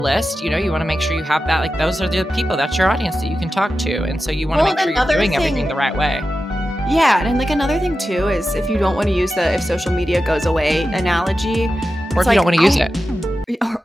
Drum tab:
HH |----------------|----------------|----------------|----------------|
SD |----------------|----------------|----------------|----------------|
T2 |----------------|----------------|----------------|----------------|
BD |----------------|----------------|----------------|----------------|

HH |x-x-x-x-x-x-x-x-|x-x-x-x-x-x-x-x-|
SD |----o-------o---|----o-------o---|
T2 |-------------o--|-------------o--|
BD |o-----o-o-o-----|o-o---o---o-----|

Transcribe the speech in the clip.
list, you know, you want to make sure you have that. Like those are the people, that's your audience that you can talk to. And so you want to well, make sure you're doing thing, everything the right way. Yeah. And and like another thing too is if you don't want to use the if social media goes away analogy, or if like, you don't want to use it or,